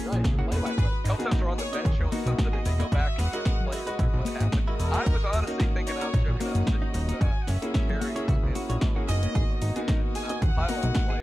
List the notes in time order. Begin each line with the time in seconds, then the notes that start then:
Already playing: A#3 C#4 E4 G#4 G#5
0.12 A#1, closed hi-hat, high conga, shaker
0.24 C#2, kick, snare, closed hi-hat, shaker
0.38 A#3 C#4 E4 F#4 G#4
0.51 E1 F#4 B4, open hi-hat, shaker
0.65 F#4, closed hi-hat, high conga, shaker
0.78 G#1 F#4 G#4 D#6, kick, closed hi-hat, shaker
1.04 G#1 D#4, open hi-hat, shaker
1.18 A#3 B3 D#4 F#4 G#4, closed hi-hat, shaker
1.31 D#4, kick, snare, closed hi-hat, shaker
1.58 G#4 C#5, open hi-hat, shaker
1.72 A#3 B3 D#4 F#4 D#5, closed hi-hat, shaker
1.85 D#2 G#4, kick, closed hi-hat, shaker
1.99 D#1
2.12 A#3 B3 D#4 F#4, open hi-hat, high conga, shaker
2.26 B1, closed hi-hat, high conga, low conga, shaker
2.33 E5
2.39 D#5, kick, snare, closed hi-hat, shaker
2.53 G#4
2.65 E1 E4, open hi-hat, shaker
2.79 E4, closed hi-hat, high conga, shaker
2.92 E1 E4 E5, kick, closed hi-hat, shaker
3.18 E1 B3 F#5, snare, open hi-hat, shaker
3.32 G#3 E4 F#4 A#4 D#5, closed hi-hat, shaker
3.45 B3, kick, snare, closed hi-hat, shaker
3.60 low conga
3.66 C#5
3.72 E4 B4, open hi-hat, shaker
3.86 G#3 F#4 B4 D#5, closed hi-hat, shaker
3.99 B1 E4, kick, closed hi-hat, shaker
4.14 B1
4.25 B3, open hi-hat, high conga, shaker
4.40 G#1, closed hi-hat, high conga, shaker
4.52 kick, snare, closed hi-hat, shaker
4.67 G#3 E4 F#4 A#4 D#5
4.79 E1 E4 A#4, open hi-hat, shaker
4.94 E4, closed hi-hat, high conga, shaker
5.06 D#1 D#4, kick, closed hi-hat, shaker
5.33 D#1 A#3, open hi-hat, shaker
5.47 A#3 C#4 D#4 F#4, closed hi-hat, shaker
5.60 A#3, kick, snare, closed hi-hat, shaker
5.87 D#4 C#5, open hi-hat, shaker
6.00 A#3 C#4 D#4 F#4 A#4, closed hi-hat, shaker
6.14 A#1 D#4, kick, closed hi-hat, shaker
6.28 A#1
6.40 A#3 C#4 D#4 F#4, open hi-hat, high conga, shaker
6.55 F#1, closed hi-hat, high conga, low conga, shaker
6.67 D#5, kick, snare, closed hi-hat, shaker
6.82 D#4
6.94 D#1 D#4, open hi-hat, shaker
7.09 D#4, closed hi-hat, high conga, shaker
7.21 F#1 F#4 G#5, kick, closed hi-hat, shaker
7.42 F#5
7.47 F#1 C#4 E5, snare, open hi-hat, shaker
7.62 A#3 C#4 E4 F#4 G#4, closed hi-hat, shaker
7.74 C#4, kick, snare, closed hi-hat, shaker
7.89 low conga
8.01 F#4 E5, open hi-hat, high conga, shaker
8.15 A#3 C#4 E4 G#4 C#5, closed hi-hat, shaker
8.28 C#2 F#4, kick, closed hi-hat, shaker
8.43 C#2
8.55 A#3 C#4 E4 F#4, open hi-hat, high conga, shaker
8.69 A#1 C#5, closed hi-hat, high conga, shaker
8.81 kick, snare, closed hi-hat, shaker
8.95 A#3 C#4 E4 F#4 G#4
9.07 F#1 A#3 B3 D#4 F#4 G#4 D#5, open hi-hat, shaker
9.23 C#4, closed hi-hat, high conga, shaker
9.35 G#1 F#4 G#4 D#6, kick, closed hi-hat, shaker
9.62 G#1 D#4, open hi-hat, shaker
9.76 A#3 B3 D#4 F#4 G#4, closed hi-hat, shaker
9.88 D#4, kick, snare, closed hi-hat, shaker
10.15 G#4 G#5, open hi-hat, shaker
10.29 A#3 B3 D#4 F#4 D#5, closed hi-hat, shaker
10.42 D#2 G#4 F#5, kick, closed hi-hat, shaker
10.57 D#1
10.68 A#3 B3 D#4 F#4, open hi-hat, high conga, shaker
10.83 B1, closed hi-hat, high conga, low conga, shaker
10.95 kick, snare, closed hi-hat, shaker
11.10 G#4